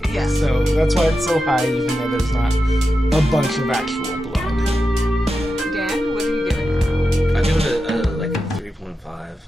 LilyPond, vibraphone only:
\new Staff \with { instrumentName = "Vibraphone" } { \time 7/8 \key bes \major \tempo 4 = 98 d'4. f'8 ees'8 d'8 c'8~ | c'4. a8 bes8 c'8. r16 | bes4. d'8 ees'8 d'4 | ees'2. r8 | }